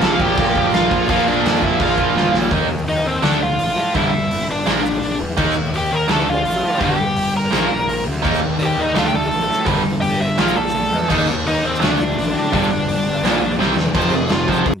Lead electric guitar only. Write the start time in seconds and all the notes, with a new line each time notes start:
0.03 A4 A5
0.12 F5
0.21 G4 G5
0.74 F4 F5
1.10 F4 F5
1.28 D4 D5
1.63 E4 E5
1.80 F4 F5
2.89 D#4 D#5
3.06 C4 C5
3.23 D4 D5
3.42 F4 F5
3.96 E4 E5
4.51 D4 D5
5.76 G4 G5
5.92 A#4 A#5
6.11 A4 A5
6.29 F4 F5
6.83 G4 G5
7.37 A#4 A#5
8.63 G4 G5
8.80 D#4 D#5
8.98 F4 F5
9.07 G5
9.15 A4 A5
10.01 G4 G5
10.21 E4 E5
10.40 F4 F5
10.56 A4 A5
11.47 D#4 D#5
11.66 C4 C5
11.81 D4 D5
13.97 C5
14.15 G#4
14.31 F4
14.49 C5
14.67 G#4